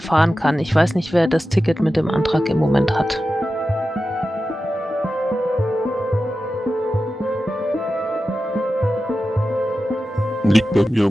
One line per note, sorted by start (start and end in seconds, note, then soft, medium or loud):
0.17 0.30 A2 medium
0.44 0.52 C4 medium
0.71 0.90 A2 medium
1.25 1.38 C4 medium
1.52 1.71 A2 medium
1.79 1.98 A3 medium
2.06 2.25 G3 medium
2.06 2.62 A4 loud
2.33 2.52 E4 medium
2.61 2.89 B4 loud
2.87 3.06 A2 medium
2.87 3.43 G5 loud
3.42 3.54 C4 medium
3.42 3.97 E5 loud
3.69 3.87 A2 medium
3.96 4.14 A3 medium
3.96 4.25 F#5 loud
4.23 4.41 G3 medium
4.23 4.43 E5 loud
4.43 4.51 E5 medium
4.50 4.69 E4 medium
4.50 5.03 D5 loud
5.04 5.11 G3 medium
5.04 5.33 C5 loud
5.31 5.38 A3 medium
5.31 5.60 B4 medium
5.58 5.70 A2 medium
5.58 5.87 A4 medium
5.85 5.92 C4 medium
5.85 6.14 C5 loud
6.12 6.31 A2 medium
6.12 6.68 B4 loud
6.66 6.79 C4 medium
6.66 7.07 A4 loud
6.93 7.12 A2 medium
7.20 7.39 A3 medium
7.20 7.45 C5 loud
7.47 7.66 G3 medium
7.47 7.72 D5 medium
7.74 7.93 E4 medium
7.74 8.24 E5 loud
8.28 8.36 G3 medium
8.28 8.84 C5 loud
8.55 8.63 A3 medium
8.82 8.95 A2 medium
8.82 9.11 B4 medium
9.09 9.17 C4 medium
9.09 9.38 A4 medium
9.36 9.55 A2 medium
9.36 9.90 C5 loud
9.90 10.03 C4 medium
9.90 10.87 C5 medium
10.17 10.36 A2 medium
10.44 10.63 A3 medium
10.71 10.87 G3 medium